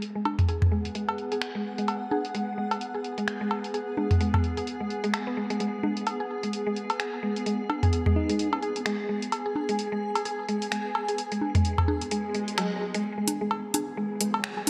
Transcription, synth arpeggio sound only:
0.15 0.20 G#3 medium
0.48 0.54 G#4 medium
0.72 0.78 G#3 medium
0.95 1.01 G#3 medium
1.32 1.36 G#4 medium
1.55 1.59 G#3 medium
1.78 1.82 G#3 medium
2.11 2.17 G#4 medium
2.35 2.40 G#3 medium
2.58 2.64 G#3 medium
2.94 2.99 G#4 medium
3.18 3.22 G#3 medium
3.41 3.45 G#3 medium
3.74 3.80 G#4 medium
3.97 4.03 G#3 medium
4.21 4.26 G#3 medium
4.57 4.62 G#4 medium
4.80 4.85 G#3 medium
5.04 5.08 G#3 loud
5.27 5.33 B3 medium
5.37 5.43 G#3 medium
5.50 5.57 G#3 loud
5.60 5.66 G#3 medium
5.83 5.87 G#3 medium
6.20 6.24 G#4 medium
6.43 6.48 G#3 medium
6.67 6.69 G#3 medium
7.00 7.05 G#4 medium
7.23 7.29 G#3 medium
7.46 7.50 G#3 medium
7.83 7.87 G#4 medium
8.06 8.10 G#3 medium
8.29 8.32 G#3 medium
8.62 8.68 G#4 medium
8.86 8.92 G#3 medium
9.09 9.12 G#3 medium
9.46 9.50 G#4 medium
9.69 9.73 G#3 medium
9.92 9.95 G#3 medium
10.25 10.31 G#4 medium
10.49 10.54 G#3 medium
10.72 10.75 G#3 medium
11.09 11.13 G#4 medium
11.32 11.36 G#3 medium
11.55 11.58 G#3 medium
11.88 11.94 G#4 medium
12.11 12.17 G#3 medium
12.35 12.43 G#3 medium
12.58 12.67 F#3 medium
12.94 13.01 G#3 loud
13.18 13.22 G#3 medium
13.41 13.44 G#3 medium
13.74 13.80 G#4 medium
13.97 14.03 G#3 medium
14.21 14.24 G#3 medium
14.57 14.62 G#4 medium

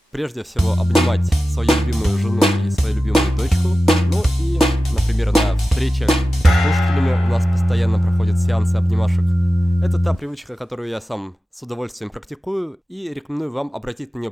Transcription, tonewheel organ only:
0.59 1.28 F2 medium
1.32 2.02 D2 medium
2.05 2.74 G2 medium
2.78 3.48 C2 medium
3.51 4.21 F2 medium
4.24 4.94 C2 medium
4.97 5.67 A1 medium
5.72 6.41 C2 medium
6.45 10.14 F2 medium

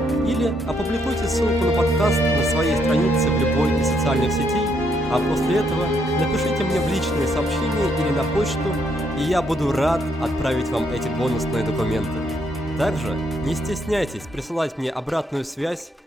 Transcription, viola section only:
0.00 0.43 C4 soft
0.00 0.44 D4 soft
0.67 4.74 A#3 soft
0.67 3.38 A#4 soft
3.43 6.95 G#4 soft
4.79 6.95 C4 soft
6.96 9.14 D4 soft
6.96 9.14 C5 soft
9.44 13.62 D#4 soft
9.44 13.62 G4 soft

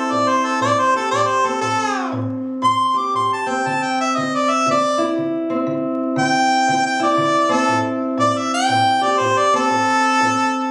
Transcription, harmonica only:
0.00 0.13 A4 medium
0.12 0.30 D5 medium
0.29 0.47 C5 medium
0.45 0.61 A4 medium
0.62 0.80 D5 medium
0.79 0.95 C5 medium
0.96 1.11 A4 medium
1.11 1.29 D5 medium
1.27 1.47 C5 medium
1.46 1.61 A4 medium
1.61 2.11 A4 loud
2.64 2.99 C6 loud
2.97 3.14 D6 medium
3.16 3.31 C6 medium
3.33 3.50 A5 medium
3.48 3.68 G5 medium
3.67 3.84 A5 medium
3.83 3.98 G5 medium
4.00 4.16 E5 medium
4.15 4.36 D#5 medium
4.35 4.52 D5 medium
4.50 4.66 E5 medium
4.71 5.17 D5 medium
6.18 6.83 G5 loud
6.86 7.02 G5 medium
7.03 7.54 D5 medium
7.53 7.78 A4 loud
8.20 8.39 D5 medium
8.38 8.53 E5 medium
8.54 9.04 G5 loud
9.03 9.20 D5 medium
9.19 9.39 C5 medium
9.38 9.53 D5 medium
9.56 10.70 A4 loud

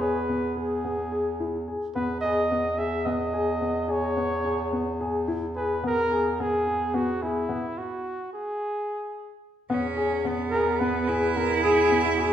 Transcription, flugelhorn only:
0.01 0.56 B4 medium
0.58 1.64 G#4 medium
1.95 2.20 B4 medium
2.21 2.80 D#5 medium
2.78 3.07 E5 medium
3.05 3.92 D#5 medium
3.91 5.01 C#5 medium
5.56 5.82 B4 medium
5.87 6.42 A#4 loud
6.41 6.96 G#4 medium
6.95 7.24 F#4 medium
7.23 7.80 E4 medium
7.78 8.33 F#4 medium
8.33 9.39 G#4 medium
10.50 10.80 A#4 medium
10.79 11.38 B4 medium
11.37 11.63 A#4 medium
11.63 12.02 G#4 medium
12.04 12.11 E4 medium
12.18 12.33 F#4 medium

